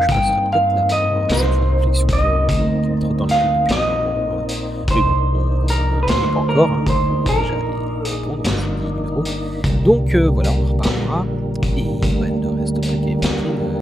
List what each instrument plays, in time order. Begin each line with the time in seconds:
Already playing: clean electric guitar F5
0.09 upright bass G2, tonewheel organ A#3 C4 D#4, clean electric guitar G5, kick, closed hi-hat
0.53 clean electric guitar F5
0.89 clean electric guitar D#5, closed hi-hat
1.29 upright bass C2, clean electric guitar C5, snare, closed hi-hat
2.09 kick, closed hi-hat
2.13 clean electric guitar D#5
2.49 upright bass D2, kick, closed hi-hat
2.93 clean electric guitar D5
3.29 clean electric guitar F5, snare, closed hi-hat
3.69 upright bass A#1, clean electric guitar D#5, snare, closed hi-hat
4.46 clean electric guitar D5, closed hi-hat
4.88 upright bass C2, tonewheel organ A#3 D4 D#4, clean electric guitar C5, kick, closed hi-hat
5.68 clean electric guitar A#4, closed hi-hat
6.03 clean electric guitar B4
6.07 upright bass D2, clean electric guitar C5, snare, closed hi-hat
6.49 clean electric guitar A#4
6.87 clean electric guitar C5, kick, closed hi-hat
7.26 upright bass A#1, clean electric guitar A#4, kick, closed hi-hat
8.05 clean electric guitar G#4, closed hi-hat
8.44 upright bass G1, snare, closed hi-hat
9.25 closed hi-hat
9.64 upright bass C2, tonewheel organ D3 G3 A#3, kick, closed hi-hat
10.44 closed hi-hat
10.83 upright bass A#1, snare, closed hi-hat
11.63 kick, closed hi-hat
12.02 upright bass D2, kick, closed hi-hat
12.82 closed hi-hat
13.22 upright bass D#2, snare, closed hi-hat